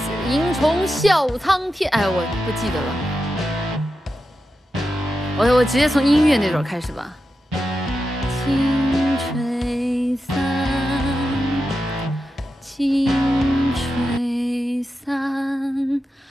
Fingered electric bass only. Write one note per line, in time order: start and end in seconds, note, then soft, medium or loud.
0.00 0.22 A1 medium
0.24 0.57 C2 medium
0.58 0.91 D2 loud
1.97 2.30 E2 medium
2.32 2.65 A1 loud
2.68 3.00 E1 medium
3.03 3.35 G1 medium
3.37 3.69 A1 medium
4.75 5.41 G1 medium
5.45 5.77 B1 medium
5.80 6.12 D2 medium
6.14 6.47 E2 loud
7.52 7.85 F#2 medium
7.89 8.20 B1 medium
8.23 8.55 B1 medium
8.57 8.89 D2 medium
8.91 9.23 E2 medium
10.30 10.62 F#2 medium
10.66 10.97 B1 loud
11.00 11.32 E1 medium
11.34 11.66 G1 medium
11.69 12.01 A1 medium
13.07 13.39 B1 medium
13.42 13.74 E1 medium
13.76 14.08 E1 medium
14.11 14.18 G1 medium